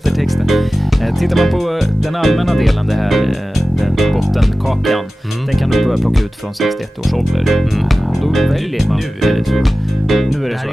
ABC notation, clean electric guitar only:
X:1
M:4/4
L:1/16
Q:1/4=69
K:Fm
V:1 name="Clean electric guitar"
z2 [EAc] z3 [EAc] z3 [EAc] [EAc] z2 [EAc] z | z2 [EAc] z3 [EAc] z3 [EAc] z3 [EAc] z | z2 [EAc] z3 [EAc] z3 [EAc] [EAc] z2 [EAc] z |]